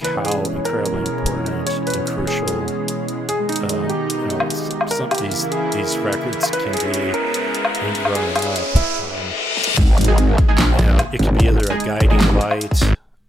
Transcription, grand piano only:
\new Staff \with { instrumentName = "Grand piano" } { \time 4/4 \key gis \minor \tempo 4 = 148 << { b'8 gis'8 r8 ais'2~ ais'8 | cis''8 b'8 r8 gis'2~ gis'8 | gis'8 dis'8 r8 g'2~ g'8 | ais'8 g'8 r8 gis'2~ gis'8 |
b'8 gis'8 r8 ais'2~ ais'8 | gis'8 gis'8 r8 e'8 r2 | r1 | r1 | } \\ { r16 cis'16 r16 cis'16 cis'16 cis'16 r2 r8 | r16 cis'16 r16 cis'16 cis'16 cis'16 r2 r8 | r16 gis16 r16 gis16 gis16 gis16 r2 r8 | r16 ais16 r16 ais16 ais16 ais16 r2 r8 |
r16 cis'16 r16 cis'16 cis'16 cis'16 r2 r8 | r16 cis'16 r16 cis'16 cis'16 cis'16 r2 r8 | r1 | r1 | } >> }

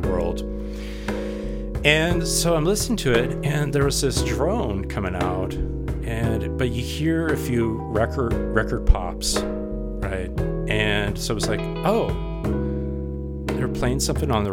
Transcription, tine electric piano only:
\new Staff \with { instrumentName = "Tine electric piano" } { \time 6/8 \key gis \minor \tempo 4. = 58 << { r2. | r2. | r2. | r2 b''16 g''16 dis''8 |
r2. | r2. | r2. | } \\ { <gis dis' fis' ais' b' cis''>4. <gis dis' fis' ais' b' bis' cis''>4. | <e e' fis' gis' cis''>4. <e e' fis' gis' cis''>4. | <cis cis' dis' e' fis' b'>4. <cis cis' dis' e' fis' ais'>4. | <dis cis' e' g' b'>4. <dis cis' e' g' ais'>4. |
<gis dis' fis' ais' b' cis''>4. <gis dis' fis' ais' b' dis''>4. | <e e' fis' gis' cis''>4. <e e' fis' gis' e''>4. | <cis gis dis' e' fis' ais' b'>4. <cis gis dis' e' fis' ais'>4. | } >> }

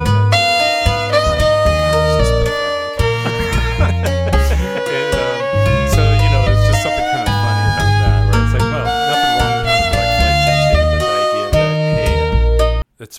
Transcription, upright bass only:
\new Staff \with { instrumentName = "Upright bass" } { \clef bass \time 4/4 \key aes \dorian \tempo 4 = 112 aes,8 r4 aes,8. ees,16 aes,8 ees,4 | bes,,8 r4 bes,8. f,16 bes,,8 f,4 | des,8 r4 des8. aes,,16 des,8 aes,,4 | aes,,8 r4 aes,8. ees,16 aes,,8 aes,,4 |
bes,,8 r4 bes,8. f,16 bes,,8 d,4 | ees,8 r4 ees8. bes,,16 ees,8 bes,,4 | }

